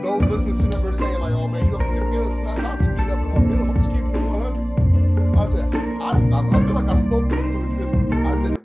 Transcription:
Already playing: G2 F3 G3 B3 D4 G4 B4 D5 F5 G5 D6
0.05 G4
0.17 A#1 F3 A#3 D5 A5 C6, kick, closed hi-hat
0.21 C4 D4 C5 D5
0.43 closed hi-hat
0.60 A#1 D4, kick, closed hi-hat
0.99 C5 C6, snare, closed hi-hat
1.22 A#2, closed hi-hat
1.39 closed hi-hat
1.62 A#1, kick, closed hi-hat
1.78 D4 A#4 C5, closed hi-hat
2.01 cross-stick, closed hi-hat
2.18 closed hi-hat
2.31 closed hi-hat
2.44 closed hi-hat
2.57 G4, snare
2.80 A#1, kick, closed hi-hat
2.96 D4 A4, open hi-hat
3.20 D2, closed hi-hat
3.33 A#1 F3 A#3 C4 A5, kick, closed hi-hat
3.39 D4 C5
3.59 closed hi-hat
3.75 A#1 D4, kick, closed hi-hat
4.15 snare, closed hi-hat
4.39 closed hi-hat
4.55 closed hi-hat
4.77 F2, kick, closed hi-hat
4.94 D4 A4 C5, closed hi-hat
5.17 cross-stick, closed hi-hat
5.34 A#1, kick, closed hi-hat
5.47 closed hi-hat
5.60 closed hi-hat
5.73 A#4, snare
5.96 closed hi-hat
6.11 A#2 F3 A#3 C4 D4 A#4, kick, open hi-hat
6.35 closed hi-hat
6.49 C2 C3 G3 A#3 D#4 G5, kick, closed hi-hat
6.53 C4 D#4 A#4 D5
6.75 closed hi-hat
6.91 C2 A#3, kick, closed hi-hat
7.31 C5, snare, closed hi-hat
7.54 closed hi-hat
7.70 closed hi-hat
7.93 C2, kick, closed hi-hat
8.10 A#3 D#4 G4 A#4, closed hi-hat
8.33 cross-stick, closed hi-hat
8.49 D#4, closed hi-hat

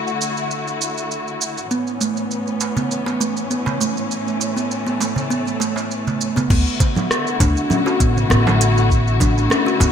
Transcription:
Already playing: D3 A3 E4 F#4
0.07 shaker
0.21 shaker
0.37 shaker
0.51 shaker
0.67 shaker
0.81 shaker
0.98 shaker
1.11 shaker
1.28 shaker
1.41 shaker
1.57 shaker
1.71 A2 E3 B3 C#4, shaker
1.87 shaker
2.01 A3, darbuka tek, shaker
2.17 shaker
2.31 shaker
2.47 shaker
2.61 darbuka tek, shaker
2.77 B3, darbuka dum, shaker
2.91 shaker
3.06 B3, darbuka ka, darbuka tek, shaker
3.20 A3, shaker
3.37 shaker
3.51 B3, shaker
3.66 darbuka ka, darbuka tek, darbuka dum, shaker
3.80 A3, darbuka ka, shaker
3.97 shaker
4.11 A3, shaker
4.28 shaker
4.40 darbuka tek, shaker
4.57 B3, shaker
4.71 shaker
4.87 B3, darbuka ka, shaker
5.00 A3, darbuka tek, shaker
5.16 darbuka dum, shaker
5.30 B3, shaker
5.47 darbuka ka, shaker
5.60 A3, darbuka ka, darbuka tek, shaker
5.76 darbuka tek, shaker
5.91 shaker
6.07 darbuka ka, darbuka dum, shaker
6.21 shaker
6.36 B3, darbuka ka, darbuka tek, darbuka dum, shaker
6.50 D2 D3 A3 B3 E4 F#4, kick, crash, shaker
6.67 shaker
6.80 kick, closed hi-hat, darbuka tek, darbuka dum, shaker
6.96 darbuka ka, low conga, shaker
7.11 cross-stick, shaker
7.27 shaker
7.40 D2 D4, kick, closed hi-hat, darbuka tek, darbuka dum, shaker
7.57 shaker
7.70 C#4, low conga, shaker
7.86 F#4, darbuka ka, darbuka tek, shaker
8.00 A1 B3, kick, closed hi-hat, shaker
8.17 darbuka dum, shaker
8.30 A1 B3, cross-stick, shaker
8.47 darbuka tek, low conga, shaker
8.61 closed hi-hat, shaker
8.78 shaker
8.90 kick, shaker
9.07 shaker
9.20 D4, kick, closed hi-hat, darbuka tek, darbuka dum, low conga, shaker
9.37 darbuka ka, shaker
9.50 C#4, cross-stick, shaker
9.66 F#4, shaker
9.80 D2 B3, closed hi-hat, darbuka tek, shaker

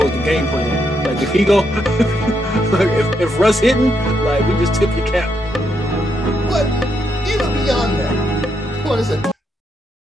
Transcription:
Already playing: D2 F#4 E5 D6
0.00 E3 A3 D4 F#4, cross-stick
0.35 E3 A3 D4 F#4
0.70 E3 A3 D4 F#4
1.05 cross-stick
1.15 E3 A3 D4 F#4
1.85 A1 A2 E3 A3 C#4 A4 C#6, cross-stick
2.20 A2 E3 A3 C#4 A4
2.54 A2 E3 A3 C#4 A4
3.13 cross-stick
3.70 A2 E3 A3 C#4 A4
4.04 A2 E3 A3 C#4 A4
4.38 A2 E3 A3 C#4 A4
5.54 G#1 G#2 F#3 B3 E4 G#4 F#5 E6, cross-stick
5.89 G#2 F#3 B3 E4 G#4
6.23 G#2 F#3 B3 E4 G#4
6.82 cross-stick
7.39 G#2 F#3 B3 E4 G#4, cross-stick
7.74 G#2 F#3 B3 E4 G#4
8.08 G#2 F#3 B3 E4 G#4
8.44 cross-stick
9.24 F#3 A3 C#4 G#4 C#5 F#5, kick, snare, closed hi-hat

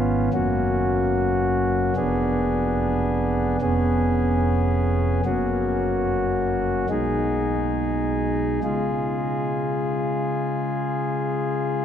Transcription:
Already playing: G#1 G#2 B3 C#4 F4
0.33 F#1 F#2 A#3 C#4 F#4
1.96 F1 F2 B3 D4 G#4
3.61 F1 F2 B3 C#4 G#4
5.25 F#1 F#2 A#3 C#4 F#4
6.89 B1 B2 G#3 D#4 G#4
8.64 C#3 G#3 F4 G#4

